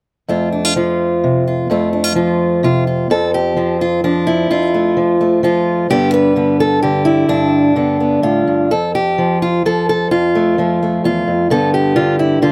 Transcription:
0.28 F2 A3 F4
0.52 D4
0.65 F4
0.76 F3 F4
1.24 C3
1.47 F4
1.70 F2 A3 F4
1.93 D4
2.04 F4
2.15 F3 F4
2.63 C3 F4
2.87 F4
3.10 F2 F3 C4 A4
3.34 G4
3.56 F3 C4
3.81 F4
4.04 F3 D4
4.27 E4
4.50 F2 F4
4.74 A3
4.97 F3
5.21 A3
5.43 F3 F4
5.90 G2 D3 G3 B3 G4
6.14 B4
6.36 D3 B3
6.60 A4
6.83 D3 G4
7.05 E4
7.29 G2 D4
7.76 D3 B3
8.00 B3
8.23 A2 F4
8.48 G2
8.71 F2 A4
8.95 G4
9.18 F3
9.42 F4
9.65 F3 A4
9.89 A4
10.11 F2 F4
10.35 A3
10.58 F3 A3
10.83 A3
11.04 E2 F4
11.27 F2
11.50 G2 D3 B3 A4
11.74 G4
11.96 D3 F4
12.19 E4
12.42 D3 F4

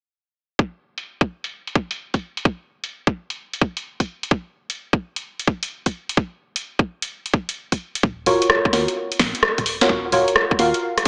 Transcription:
0.59 kick
0.98 closed hi-hat
1.21 kick
1.44 closed hi-hat
1.67 closed hi-hat
1.75 kick
1.91 closed hi-hat
2.14 kick, closed hi-hat
2.37 closed hi-hat
2.45 kick
2.84 closed hi-hat
3.07 kick
3.30 closed hi-hat
3.53 closed hi-hat
3.61 kick
3.77 closed hi-hat
4.00 kick, closed hi-hat
4.23 closed hi-hat
4.31 kick
4.70 closed hi-hat
4.93 kick
5.16 closed hi-hat
5.39 closed hi-hat
5.47 kick
5.63 closed hi-hat
5.86 kick, closed hi-hat
6.09 closed hi-hat
6.17 kick
6.56 closed hi-hat
6.79 kick
7.02 closed hi-hat
7.26 closed hi-hat
7.34 kick
7.49 closed hi-hat
7.72 kick, closed hi-hat
7.95 closed hi-hat
8.03 D#1, kick
8.26 D#1 F4 F#4 A#4 C#5, open hi-hat
8.42 closed hi-hat
8.50 cross-stick
8.65 kick
8.73 D#2 F4 F#4 A#4 C#5, snare, open hi-hat
8.88 closed hi-hat
9.12 closed hi-hat
9.19 A#1, kick, snare, open hi-hat
9.35 closed hi-hat
9.43 cross-stick
9.58 D#1, kick, closed hi-hat
9.66 open hi-hat
9.81 F4 F#4 A#4 C#5, snare, closed hi-hat
9.89 D#1, kick
10.12 D#1 F4 F#4 A#4 C#5, open hi-hat
10.28 closed hi-hat
10.36 cross-stick
10.51 kick
10.59 D#2 F4 F#4 A#4 F5, open hi-hat
10.74 closed hi-hat
10.98 cross-stick, closed hi-hat

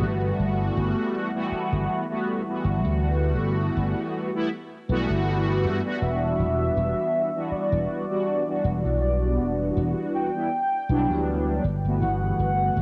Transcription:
Already playing: E3 G3 A3 B3 F#4
0.02 G1
0.39 G1
0.77 G1
1.34 E3 G3 A3 B3 F#4
1.52 muted slap bass stroke
1.72 G1
2.09 E3 G3 A3 B3 F#4
2.46 E3 G3 A3 B3 F#4
2.65 G1
2.85 D2
3.39 G1
3.77 G1
4.34 E3 G3 A3 B3 E4
4.88 B1 E3 G3 A3 B3 F#4
5.10 G1
5.64 G2
5.83 E3 G3 B3 D4 F#4
6.02 E1 E5
6.39 E1
6.77 E1
7.34 E3 G3 B3 D4 F#4
7.51 D5, muted slap bass stroke
7.72 E1
8.09 E3 G3 B3 D4 F#4
8.46 E3 G3 B3 D4 F#4
8.64 E1
8.85 B1
9.02 D5
9.39 E1
9.77 E1
10.14 G5
10.34 E3 G3 B3 D4 E4
10.89 B1 E3 F#3 G3 B3 D4
11.10 D2
11.64 G1
11.83 G1 E3 G3 A3 B3 F#4
12.02 G1 F#5
12.39 G1
12.77 G1

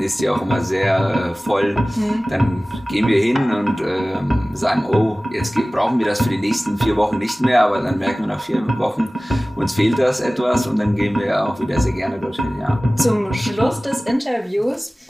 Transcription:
0.20 taiko high
0.35 taiko high, high woodblock
0.50 taiko low-mid, taiko high, high woodblock
0.82 taiko low-mid, high woodblock
0.98 taiko low-mid, taiko high, high woodblock
1.14 taiko high, high woodblock
1.46 taiko high, high woodblock
1.62 taiko high, high woodblock
1.77 taiko, taiko low-mid, taiko mid, taiko high, high woodblock
2.09 taiko high, high woodblock
2.24 taiko high, high woodblock
2.40 taiko, taiko low-mid, taiko mid, taiko high, high woodblock
2.71 taiko, taiko high, high woodblock
2.86 taiko high, high woodblock
3.03 taiko low-mid, taiko mid, taiko high, high woodblock
3.35 taiko rim, taiko high, high woodblock
3.51 taiko high, high woodblock
3.67 taiko high, high woodblock
3.98 taiko high, high woodblock
4.15 taiko high, high woodblock
4.30 taiko, taiko low-mid, taiko high, high woodblock
4.62 taiko high, high woodblock
4.77 taiko high, high woodblock
4.93 taiko low-mid, taiko high, high woodblock
5.24 taiko high, high woodblock
5.40 taiko low-mid, taiko high, high woodblock
5.56 taiko high, high woodblock
5.87 high woodblock
6.03 high woodblock
6.20 taiko low-mid, taiko high, high woodblock
6.51 taiko high, high woodblock
6.66 taiko high, high woodblock
6.80 taiko, taiko mid, taiko high, high woodblock
7.13 taiko high, high woodblock
7.28 high woodblock
7.44 taiko mid, taiko high, high woodblock
7.75 taiko high, high woodblock
7.91 taiko mid, taiko high
8.07 taiko high, high woodblock
8.39 high woodblock
8.54 taiko high, high woodblock
8.68 taiko mid, taiko high, high woodblock
9.00 taiko high, high woodblock
9.15 taiko high, high woodblock
9.30 taiko, taiko low-mid, taiko high, high woodblock
9.61 taiko low-mid, taiko high, high woodblock
9.77 taiko low-mid, taiko high, high woodblock
9.93 taiko high, high woodblock
10.24 taiko high, high woodblock
10.39 taiko high, high woodblock
10.54 taiko low-mid, taiko high, high woodblock
10.84 taiko low-mid, high woodblock
11.00 taiko low-mid, taiko high, high woodblock
11.15 taiko high, high woodblock
11.46 taiko high, high woodblock
11.61 taiko high, high woodblock
11.76 taiko, taiko low-mid, taiko mid, taiko high, high woodblock
12.07 taiko high, high woodblock
12.23 taiko high, high woodblock
12.38 taiko, taiko high, high woodblock
12.69 taiko, taiko low-mid, taiko mid, taiko high, high woodblock
12.84 taiko low-mid, taiko mid, taiko high, high woodblock
12.99 taiko low-mid, taiko mid, taiko high, high woodblock
13.30 taiko low-mid, taiko mid, taiko high, high woodblock
13.46 taiko high, high woodblock
13.61 taiko low-mid, taiko mid, taiko high, high woodblock
13.92 taiko high, high woodblock
14.07 taiko high, high woodblock

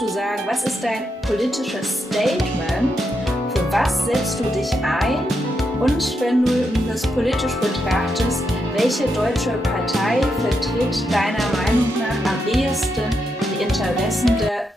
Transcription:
Already playing: B3 C#4 E4 G4 A4 A5
0.08 closed hi-hat
0.37 G5, closed hi-hat
0.52 snare
0.66 snare, closed hi-hat
0.95 E5, closed hi-hat
1.23 C#5, kick, snare
1.38 snare
1.52 B3 C#4 E4 G4 A4
1.68 snare
1.82 snare
2.11 E5, snare
2.25 snare
2.39 B1 B3 C#4 D4 F#4 A4 C#5 F#5, kick, crash
2.55 muted clean electric guitar stroke
2.68 B1 B3 C#4 D4 F#4 B4 E5, muted clean electric guitar stroke, kick, closed hi-hat
2.83 D4 A4 C#5
2.97 E5, snare, closed hi-hat
3.12 B1, muted clean electric guitar stroke
3.26 B2 B3 C#4 D4 F#4 A4 B4 C#5 D5, kick, closed hi-hat
3.42 muted clean electric guitar stroke
3.56 B1 D4 A4 C#5 D5, kick, closed hi-hat
3.71 muted clean electric guitar stroke, snare
3.85 C#2, muted clean electric guitar stroke, kick, closed hi-hat
3.99 D4 A4 C#5
4.12 A1 B3 C#4 E4 G4 A4 E5, muted clean electric guitar stroke, snare, closed hi-hat
4.29 C#4 G4 A4
4.43 C#2 C#4 G4 A4 E5, open hi-hat
4.58 muted clean electric guitar stroke
4.71 D2 C4 D4 E4 F#4 A4 F#5, kick, closed hi-hat
4.87 muted clean electric guitar stroke
5.00 D2 C4 D4 E4 F#4 A4 A5, muted clean electric guitar stroke, kick, closed hi-hat
5.16 C4 F#4 A4
5.30 D3, muted clean electric guitar stroke, snare, closed hi-hat
5.44 C4 F#4 B4
5.58 C4 D4 E4 F#4 A4 B4, kick, closed hi-hat
5.74 D2, muted clean electric guitar stroke
5.88 D2, muted clean electric guitar stroke, kick, closed hi-hat
6.03 C4 F#4 A4, snare
6.18 C4 F#4 A4, closed hi-hat
6.32 muted clean electric guitar stroke
6.46 E2, muted clean electric guitar stroke, snare, closed hi-hat
6.61 muted clean electric guitar stroke, snare
6.75 E2 C4 F#4 A4, kick, open hi-hat
6.90 muted clean electric guitar stroke
7.02 F1 F3 C4 D#4 F4 G4 A4, kick, closed hi-hat
7.19 muted clean electric guitar stroke
7.32 F1 C4 D#4 F4 G4 A4, muted clean electric guitar stroke, kick, closed hi-hat
7.48 C4 D#4 A4
7.62 snare, closed hi-hat
7.76 F1, muted clean electric guitar stroke
7.91 F2 C4 D#4 F4 G4 A4, kick, closed hi-hat
8.06 muted clean electric guitar stroke, snare
8.19 F1 C4 D#4 B4, kick, closed hi-hat
8.34 muted clean electric guitar stroke
8.49 A1, muted clean electric guitar stroke, kick, closed hi-hat
8.64 C4 D#4 A4
8.78 D#4 A4, muted clean electric guitar stroke, snare, closed hi-hat
8.92 C4 D#4 F4 A4 B4
9.06 A1 C4 D#4 G4 A4 C5, open hi-hat
9.21 D#4 A4, muted clean electric guitar stroke
9.36 A#1 F3 A#3 C4 D4 F4 A4 A#4, kick, closed hi-hat
9.50 muted clean electric guitar stroke
9.65 A#1 C4 D4 F4 A4 A#4, muted clean electric guitar stroke, kick, closed hi-hat
9.80 D4 F4 A4
9.93 A#2, muted clean electric guitar stroke, snare, closed hi-hat
10.08 D4 F4 A#4
10.22 C4 D4 F4 A4 A#4, kick, closed hi-hat
10.37 A#2, muted clean electric guitar stroke, snare
10.52 muted clean electric guitar stroke, kick, closed hi-hat
10.66 A#1 D4 F4 A4
10.80 A#1 D4 F4 A4, closed hi-hat
10.95 D2, muted clean electric guitar stroke
11.09 F2, muted clean electric guitar stroke, snare
11.24 C5 F5, muted clean electric guitar stroke
11.38 C2 D4 F4 A4 A#4 E5, snare
11.52 C#2 A4 D5, muted clean electric guitar stroke, snare
11.66 D2 D3 A3 C#4 D4 E4 F#4 A4 C#5, kick, crash
11.81 closed hi-hat
11.95 G4, closed hi-hat
12.10 D2, snare, closed hi-hat
12.25 F#4, snare
12.40 closed hi-hat
12.54 E2, kick, closed hi-hat
12.68 snare, closed hi-hat
12.82 F#4, kick, closed hi-hat
12.97 D2, closed hi-hat
13.12 D3, kick, closed hi-hat
13.26 closed hi-hat
13.39 G4, snare
13.56 closed hi-hat
13.69 A1 G3 A3 B3 C#4 E4 F#4, kick, closed hi-hat
13.84 closed hi-hat
13.96 A1 F#4, closed hi-hat
14.13 closed hi-hat
14.26 E4, kick, closed hi-hat
14.42 A1, closed hi-hat

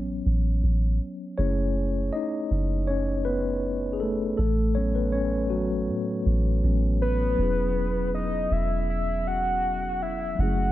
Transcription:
Already playing: A1 F#3 B3 C#4 C#5
0.26 A1
0.63 A1
1.38 F#1 A3 C#4 E4 G#4 C#5
2.13 D#4 D#5
2.51 F#1
2.87 C#4 C#5
3.25 B3 B4
3.93 G#4
4.00 A3 A4
4.37 A1 A3 A4
4.75 F#3 B3 C#4 C#5
4.95 B3 B4
5.12 C#4 C#5
5.50 F#3 F#4
5.88 A2
6.26 A1
6.63 A1 F#3 B3 C#4
7.02 B4
7.34 E1 F#3 B3
7.39 C#4 E4
7.43 G#4
8.14 D#5
8.51 E1 E5
8.90 E5
9.27 F#5
10.02 E5
10.35 F#1 F#3 G#3 C#4
10.40 A3 E4 G#4 F#5

